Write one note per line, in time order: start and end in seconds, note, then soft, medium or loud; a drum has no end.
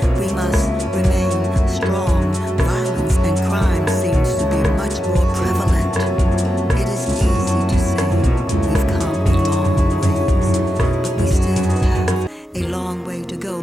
0.00 1.03 F#2 medium
0.00 0.19 B2 medium
0.00 0.53 E3 medium
0.00 0.28 A3 medium
0.00 0.78 C#4 medium
0.00 1.04 F#4 medium
0.00 7.16 F#4 medium
0.00 7.16 E5 medium
0.00 11.27 A5 medium
0.00 kick medium
0.00 shaker soft
0.15 shaker soft
0.28 0.85 C#2 medium
0.28 1.30 A3 medium
0.28 shaker medium
0.41 shaker soft
0.54 1.55 E3 medium
0.54 kick medium
0.54 cross-stick medium
0.54 shaker soft
0.67 shaker soft
0.79 1.81 C#4 medium
0.79 shaker medium
0.92 1.74 F#2 medium
0.92 shaker soft
1.04 2.05 F#2 medium
1.04 3.09 F#4 medium
1.04 kick loud
1.04 shaker soft
1.30 2.32 A3 medium
1.30 shaker medium
1.44 shaker soft
1.56 2.58 E3 medium
1.56 kick medium
1.56 shaker soft
1.70 shaker soft
1.81 1.98 F#2 medium
1.81 2.84 C#4 medium
1.81 cross-stick medium
1.96 shaker soft
2.07 3.09 F#2 medium
2.07 2.51 F#2 medium
2.07 kick medium
2.07 shaker soft
2.22 shaker soft
2.33 3.35 A3 medium
2.33 shaker medium
2.47 shaker soft
2.58 2.67 B2 medium
2.58 3.61 E3 medium
2.58 kick medium
2.58 cross-stick medium
2.58 shaker soft
2.73 shaker soft
2.85 3.87 C#4 medium
2.85 shaker medium
2.97 3.06 C#2 medium
2.97 shaker soft
3.10 4.12 F#2 medium
3.10 3.80 F#2 medium
3.10 5.16 F#4 medium
3.10 kick loud
3.10 shaker soft
3.24 shaker soft
3.36 4.38 A3 medium
3.36 shaker medium
3.50 shaker soft
3.61 4.64 E3 medium
3.61 kick medium
3.61 shaker soft
3.75 shaker soft
3.87 4.03 F#2 medium
3.87 4.89 C#4 medium
3.87 cross-stick medium
3.87 shaker medium
4.01 shaker soft
4.13 5.15 F#2 medium
4.13 4.29 B2 medium
4.13 kick medium
4.13 shaker soft
4.26 shaker soft
4.38 4.95 C#2 medium
4.38 5.41 A3 medium
4.38 shaker medium
4.52 shaker soft
4.64 5.67 E3 medium
4.64 kick loud
4.64 cross-stick medium
4.64 shaker soft
4.78 shaker soft
4.90 5.93 C#4 medium
4.90 shaker medium
5.02 5.85 F#2 medium
5.02 shaker soft
5.15 6.18 F#2 medium
5.15 7.21 F#4 medium
5.15 kick loud
5.15 shaker soft
5.29 shaker soft
5.36 shaker medium
5.42 6.44 A3 medium
5.55 shaker soft
5.67 6.70 E3 medium
5.67 kick loud
5.67 shaker soft
5.81 shaker soft
5.92 6.09 F#2 medium
5.92 6.96 C#4 medium
5.92 cross-stick medium
5.92 shaker medium
5.99 cross-stick soft
6.03 cross-stick soft
6.03 shaker soft
6.18 6.62 F#2 medium
6.18 7.20 F#2 medium
6.18 kick loud
6.18 shaker soft
6.32 shaker soft
6.38 shaker medium
6.45 7.47 A3 medium
6.57 shaker soft
6.70 6.78 B2 medium
6.70 7.72 E3 medium
6.70 kick loud
6.70 cross-stick medium
6.70 shaker soft
6.96 7.98 C#4 medium
6.96 shaker soft
6.99 shaker soft
7.02 shaker soft
7.06 7.16 C#2 medium
7.06 shaker soft
7.09 shaker medium
7.12 shaker medium
7.16 shaker medium
7.19 7.90 F#2 medium
7.19 8.23 F#2 medium
7.19 11.27 E4 medium
7.19 9.27 F#4 medium
7.19 11.27 C#5 medium
7.19 kick loud
7.19 shaker medium
7.35 mid tom medium
7.35 shaker soft
7.47 8.48 A3 medium
7.47 closed hi-hat medium
7.47 shaker medium
7.61 shaker soft
7.72 8.74 E3 medium
7.72 kick medium
7.72 mid tom medium
7.72 shaker soft
7.86 shaker soft
7.98 8.14 F#2 medium
7.98 9.00 C#4 medium
7.98 cross-stick medium
7.98 closed hi-hat medium
7.98 shaker medium
8.11 mid tom medium
8.11 shaker soft
8.23 9.25 F#2 medium
8.23 8.40 B2 medium
8.23 kick medium
8.23 shaker soft
8.37 shaker soft
8.49 9.05 C#2 medium
8.49 9.51 A3 medium
8.49 closed hi-hat medium
8.49 mid tom medium
8.49 shaker medium
8.63 shaker soft
8.75 9.77 E3 medium
8.75 kick loud
8.75 cross-stick medium
8.75 shaker soft
8.88 mid tom medium
8.88 shaker soft
9.00 10.02 C#4 medium
9.00 closed hi-hat medium
9.00 shaker medium
9.13 9.95 F#2 medium
9.13 shaker soft
9.26 10.27 F#2 medium
9.26 11.32 F#4 medium
9.26 kick medium
9.26 mid tom medium
9.26 shaker soft
9.39 shaker soft
9.45 closed hi-hat medium
9.52 10.53 A3 medium
9.52 shaker medium
9.64 mid tom medium
9.64 shaker soft
9.77 10.79 E3 medium
9.77 kick loud
9.77 shaker soft
9.90 shaker soft
10.02 10.19 F#2 medium
10.02 11.05 C#4 medium
10.02 closed hi-hat medium
10.02 mid tom medium
10.02 shaker medium
10.16 shaker soft
10.28 11.30 F#2 medium
10.28 10.72 F#2 medium
10.28 kick medium
10.28 shaker soft
10.41 mid tom medium
10.41 shaker soft
10.47 mid tom medium
10.54 11.36 A3 medium
10.54 closed hi-hat medium
10.54 mid tom soft
10.54 shaker medium
10.60 mid tom soft
10.67 shaker soft
10.76 10.88 B2 medium
10.76 kick medium
10.76 shaker soft
10.80 11.36 E3 medium
10.80 cross-stick medium
10.80 mid tom medium
10.80 shaker soft
10.84 shaker soft
10.93 shaker soft
11.05 11.36 C#4 medium
11.05 closed hi-hat medium
11.05 shaker medium
11.18 11.26 C#2 medium
11.18 mid tom medium
11.18 shaker soft
11.30 12.00 F#2 medium
11.30 12.27 F#2 medium
11.30 12.27 F#4 medium
11.30 12.27 B4 medium
11.30 12.27 G#5 medium
11.30 kick loud
11.30 shaker soft
11.44 shaker soft
11.56 12.27 B3 medium
11.56 closed hi-hat medium
11.56 mid tom medium
11.56 shaker medium
11.63 shaker medium
11.70 shaker soft
11.73 shaker soft
11.76 shaker soft
11.79 kick medium
11.79 shaker soft
11.82 12.27 G#3 medium
11.82 shaker soft
11.95 mid tom medium
11.95 shaker soft
12.07 12.24 F#2 medium
12.07 12.27 D#4 medium
12.07 cross-stick medium
12.07 closed hi-hat medium
12.07 shaker medium
12.21 shaker soft